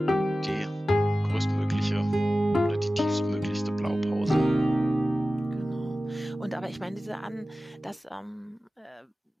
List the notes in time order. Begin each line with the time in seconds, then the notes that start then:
Already playing: D#3 C4 A#4
0.08 G3 G4
0.48 G4
0.88 G#2 G#4
1.30 C4
1.71 G#3
2.13 G#4
2.55 G#2 F4
2.97 C4 D#4
3.42 G#3
3.86 D#4
4.27 C3 D#3 G4
4.31 A#3 D#4 A#4
4.36 G4